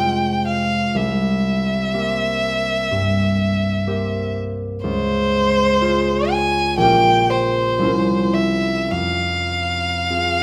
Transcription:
Already playing: F2 C3 G#3 F4 G5
0.00 C5
0.48 F5
0.95 C2 E5
1.94 A#3 G4 C5
2.91 G2
3.87 A#3 G4 C5
4.84 C#2 C5
5.81 F4 G#4
6.31 G#5
6.77 A#1 C#4 G4 G5
6.81 A#4
7.30 C5
7.79 C2 C#4 E4
7.83 A#4
8.34 E5
8.91 F2 F5
10.09 C4 F4 G#4

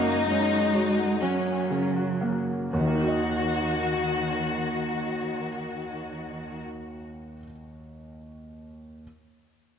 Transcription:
Already playing: F#2 A#3 D#4 F#4 A#4 C#5 F#5
0.30 G#3 C#4 C#5
0.53 F#4
0.75 F#4 C#5
0.98 F#5
1.21 F#3 C#4 F#4
1.70 C#3 A#4
1.96 F#4
2.21 A#3 F#5
2.72 D#2 D#3 F#4
2.80 D#3
2.87 A#3
2.95 D#4
3.01 F#4
3.08 D#5

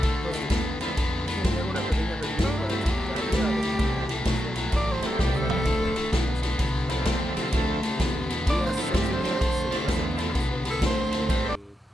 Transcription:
Already playing: A4
0.03 D2 D3 A3, kick, snare, ride
0.33 D3 A3, snare, ride
0.50 E2 D3 B3, kick, snare, ride
0.81 D3 F3 A3 B3 C4 D4 E4, snare, ride
0.97 F2 D3 B3, kick, snare, ride
1.27 D3 B3, snare, ride
1.44 G2 D3 C4, kick, snare, ride
1.74 D3 G3 A3 B3 C4 G4, snare, ride
1.92 A2 E3, kick, snare, ride
2.22 A2 E3, snare, ride
2.39 G2 A2 F#3, kick, snare, ride
2.44 D4
2.58 E4
2.69 A2 F#3 G3 A3 B3 C4 E4, snare, ride
2.85 E2 A2 F#3 G4, kick, snare, ride
3.14 A2 F#3 G3 A3 B3 C4 E4, snare, ride
3.21 A4
3.32 D2 A2 G3, kick, snare, ride
3.37 G4
3.63 A2 G3, snare, ride
3.78 C2 A2 E3 G3 A3 B3 C4 E4, kick, snare, ride
4.09 A2 E3, snare, ride
4.25 B1 A2 F#3, kick, snare, ride
4.56 A2 F#3, snare, ride
4.72 A1 A2 F#3 D5, kick, snare, ride
4.92 C5
5.02 A2 F#3 G3 A3 B3 C4 G4, muted upright bass stroke, snare, ride
5.06 A4
5.19 C2 A2 G3 G4, kick, snare
5.35 A4, mid tom
5.50 A2 G3, floor tom
5.64 D2 D3 F3 A3 C4 D4 E4, kick, snare, ride
5.96 D3 A3, snare, ride
6.12 B1 D3 B3, kick, snare, ride
6.42 D3 B3, snare, ride
6.58 C2 D3 B3, kick, snare, ride
6.88 D3 F3 A3 B3 C4 D4 E4, snare, ride
7.05 E2 D3 C4, kick, snare, ride
7.36 D3 C4, muted upright bass stroke, snare, ride
7.52 D2 D3 F3 A3 C4 D4 E4, kick, snare, ride
7.83 D3 A3, snare, ride
8.00 E2 D3 B3, kick, snare, ride
8.29 D3 B3, snare, ride
8.47 A2 D3 B3 D5, kick, snare, ride
8.66 C5
8.77 D3 F3 A3 B3 C4 D4 E4, snare, ride
8.82 A4
8.94 G2 D3 C4 G4, kick, snare, ride
9.13 C5
9.24 D3 C4, muted upright bass stroke, snare, ride
9.41 F2 D3 A3, kick, snare, ride
9.71 D3 A3 C4 D4 E4 F4, muted upright bass stroke, snare, ride
9.88 E2 D3 B3, kick, snare, ride
10.18 D3 B3, snare, ride
10.35 C2 D3 B3, kick, snare, ride
10.65 D3 B3, snare, ride
10.70 A4
10.82 D2 D3 C4, kick, snare, ride
10.86 C5
11.11 D3 C4, snare, ride
11.29 A1 A2 E3 G3 A3 B3 C4 E4, kick, snare, ride
11.49 D5

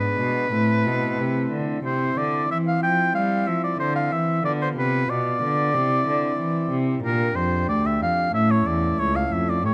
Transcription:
Already playing: G#2 G#3 B3 D4 B4
0.19 B2
0.48 A3 C4 E4
0.52 A2
0.85 B2
1.19 C3
1.52 D3
1.82 C3 C4 E4 C5
2.18 D3 D5
2.50 E3 E5
2.67 F5
2.82 F3 G5
3.15 G3 F5
3.47 F3 E5
3.64 D5
3.79 D3 C5
3.96 F5
4.12 E3 E5
4.42 D3 B3 F4 D5
4.62 C5
4.77 C3 B4
5.10 B2 D5
5.42 D3
5.72 C3 C4 E4
6.07 D3
6.39 E3
6.71 C3
7.01 A#2 D4 G4 A#4
7.36 F2 C5
7.68 D2 D5
7.86 E5
8.01 F2 F5
8.29 A3 C#4 E4
8.34 A2 E5
8.51 C#5
8.66 E2 D5
8.99 C#2 C#5
9.16 F5
9.31 F2 E5
9.49 D5
9.60 A3 E4 G4
9.64 A2 C#5

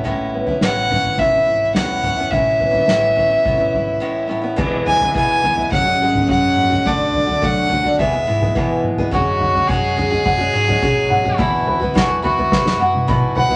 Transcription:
Already playing: A1 A2 C#4
0.04 A2 G#3 B3 C#4 E4, floor tom
0.34 B3
0.47 B3 C#4 E4, floor tom
0.61 A1 A2 E3 G#3 B3 C#4 E4 F#5, snare
0.90 G#3 B3 C#4 E4, floor tom, mid tom
1.04 floor tom
1.17 G#1 A2 G#3 B3 C#4 E5, kick, floor tom
1.22 E4
1.33 B3 C#4 E4
1.45 G#1 E4
1.74 E2 A2 G#3 B3 C#4 E4 F#5, snare, floor tom
2.02 A2 G#3 B3 C#4, floor tom, mid tom
2.06 E4
2.17 B3 C#4 E4
2.31 A1 A2 G#3 B3 C#4 E4 E5, kick, floor tom
2.60 B3, floor tom
2.73 B3 E4, floor tom
2.78 C#4
2.87 A1 A2 E3 G#3 B3 C#4 E4, snare
3.15 G#3 B3 C#4 E4, floor tom
3.30 B3 C#4 E4
3.44 G#1 A2 G#3 B3 C#4 E4, kick, floor tom
3.58 B3 C#4 E4
3.73 G#1 E4, floor tom
4.00 A2 G#3 B3 C#4 E4
4.27 A2 G#3 B3 C#4 E4
4.42 B3 C#4 E4
4.56 E1 E2 B2 E3 G#3 B3 E4 G#4, kick, floor tom, crash
4.86 E4 G#5, floor tom
5.00 G#3 B3 E4, floor tom
5.04 E3
5.14 E1 E2 B2 E3 G#3 B3 E4 G#5, kick
5.43 E2 E3 G#3 B3 E4, floor tom
5.57 E3 G#3 B3 E4, floor tom
5.70 F#1 F#2 F#3 G#3 C#4 F#4 F#5, kick, floor tom
5.75 G#4
5.85 G#3 C#4 F#4
6.00 G#1 F#3 G#3 C#4 G#4
6.04 F#4
6.15 floor tom, mid tom
6.27 F#2 F#3 G#3 C#4 F#4 F#5, kick
6.58 mid tom
6.69 C#4 F#4, floor tom, mid tom
6.73 G#3
6.85 D2 D3 A3 D4 F#4 A4 D5, kick, floor tom
7.14 F#4, floor tom
7.27 D4 F#4, floor tom
7.31 A3
7.41 D2 D3 F#3 A3 D4 F#4 F#5, kick
7.69 D3 A3 D4 F#4, floor tom
7.84 A3 D4 F#4, floor tom
7.98 E2 B2 E3 G#3 B3 G#4 E5, kick, floor tom
8.12 E3 G#3 B3 G#4
8.26 G#2 E3 G#3 B3 E4 G#4
8.42 E3 G#3 B3 G#4, floor tom, mid tom
8.55 E2 B2 E3 G#3 B3 G#4, kick
8.84 mid tom
8.97 G#3 B3 G#4, floor tom, mid tom
9.01 E3
9.11 F#2 F#3 G#3 C#4 F#4 G#4, kick, floor tom
9.40 F#5, floor tom
9.54 G#3 C#4 F#4, floor tom
9.68 F#2 F#3 G#3 C#4 F#4 G#4 G#5, kick
9.96 F#3 G#3 C#4 F#4 G#4, floor tom
10.11 G#3 C#4 F#4, floor tom
10.26 F#2 F#5, kick, floor tom
10.38 C#4 F#4
10.42 G#3
10.53 G#2 F#3 G#3 C#4 F#4
10.68 G#3 C#4 F#4, floor tom, mid tom
10.81 B1 F#3 G#3 C#4 F#4 G#4, kick
11.10 F#5, mid tom
11.24 G#3 C#4 F#4, floor tom, mid tom
11.38 E2 B2 E3 B3 E4 F#4 B5, kick, floor tom
11.68 B4, floor tom
11.80 B3 E4 F#4, floor tom
11.84 E3
11.94 E2 B2 E3 B3 E4 F#4 F#5, kick, snare
12.22 E3 B3 E4 F#4 B5, floor tom
12.37 E3 B3 E4 F#4, floor tom
12.52 E2 B4, kick, snare
12.64 E3 B3 E4 F#4, snare
12.78 F#2 E3 B3 E4 F#4 F#5
12.95 high tom
13.07 B1 E2 B2 E3 B3 E4 F#4 B5, kick, mid tom
13.36 B4 F#5, floor tom
13.49 E3 B3 E4 F#4, floor tom

